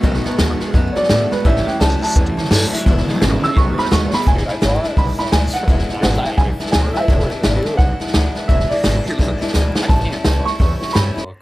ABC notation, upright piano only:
X:1
M:4/4
L:1/8
Q:"Swing" 1/4=170
K:Emix
V:1 name="Upright piano"
[^df] z4 [c=d] d B | e =g a a4- a | z3 e' c' b c' b | g4 b b g f- |
f2 f2 g2 g e- | e4 f4 | e d6 z | a3 c'3 b2 |]